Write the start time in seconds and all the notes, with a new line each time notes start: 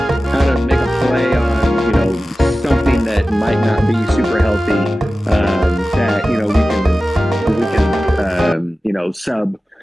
Already playing: G#4
0.09 C#2 F4 A#4, bombo rim, cowbell, high conga, low conga, long guiro
0.24 C#4 F4
0.40 C#2 A#3 C#4 F4, bombo low, bombo rim, cowbell, high conga, low conga, low timbale, short guiro
0.56 bombo rim, short guiro
0.71 A#1 F4 G#4, bombo low, bombo rim, cowbell, long guiro
0.85 G4 A#4
1.01 A#3 C#4 F4, bombo rim, cowbell, high conga, short guiro
1.10 G#4
1.17 C#4 F4, bombo rim, short guiro
1.32 C#2, bombo rim, cowbell, high conga, low conga, long guiro
1.63 C#2 A#3 C#4 F4, bombo low, bombo rim, cowbell, high conga, short guiro
1.78 bombo rim, short guiro
1.93 A#1 A#3 C#4 F4 A#4, bombo low, low conga, high timbale, long guiro
2.39 A#1 A#3 C#4 F4 A#4, bombo low, low conga, high timbale, long guiro
2.70 A#1 A#3 C#4 F4 A#4, bombo low, low conga, high timbale, long guiro
2.86 A#1 A#3 C#4 F4 A#4, bombo low, low conga, high timbale, long guiro
3.16 F2, bombo low, bombo rim, cowbell, high conga, long guiro
3.27 G4
3.32 G#4
3.47 G#2 G#3 C4 F4, bombo rim, cowbell, high conga, short guiro
3.63 bombo rim, short guiro
3.78 G#2, bombo rim, cowbell, high conga, low conga, long guiro
3.94 F4
4.08 F2 G#3 C4 D#4 F4, bombo low, bombo rim, cowbell, high conga, low timbale, short guiro
4.24 F4, bombo rim, short guiro
4.39 F2, bombo low, bombo rim, cowbell, high conga, long guiro
4.70 G#2 G#3 C4 F4, bombo rim, cowbell, high conga, short guiro
4.85 bombo rim, short guiro
5.01 G#2, bombo rim, cowbell, high conga, low conga, long guiro
5.31 F2 G#3 C4 F4, bombo low, bombo rim, cowbell, high conga, low conga, short guiro
5.43 B3, short guiro
5.47 C4, bombo rim
5.62 D#2 F4, bombo low, bombo rim, cowbell, high conga, long guiro
5.78 A#4
5.93 G2 A#3 D#4 G4 D#5, bombo rim, cowbell, high conga, short guiro
6.08 F5, bombo rim, short guiro
6.23 G2 D#5, bombo rim, cowbell, high conga, low conga, long guiro
6.50 D5
6.54 D#2 A#3 D#4 G4 D#5, bombo low, bombo rim, cowbell, high conga, low timbale, short guiro
6.69 C5, bombo rim, short guiro
6.85 D#2 D#5, bombo low, bombo rim, cowbell, high conga, long guiro
7.00 A#4
7.15 G2 A#3 D#4 F4 G4, bombo rim, cowbell, high conga, short guiro
7.31 A#4, bombo rim, high timbale, short guiro
7.42 D#4, high timbale
7.47 G2, bombo rim, cowbell, high conga, low conga, long guiro
7.52 high timbale
7.61 G4, high timbale
7.73 low timbale
7.77 D#2 A#3 D#4 G4, bombo low, bombo rim, cowbell, high conga, low conga, short guiro
7.83 low timbale
7.93 bombo rim, low timbale, short guiro
8.03 low timbale
8.08 F2, bombo low, bombo rim, cowbell, high conga, long guiro
8.39 G#2 C4 F4 G#4 D#5, bombo rim, cowbell, high conga, short guiro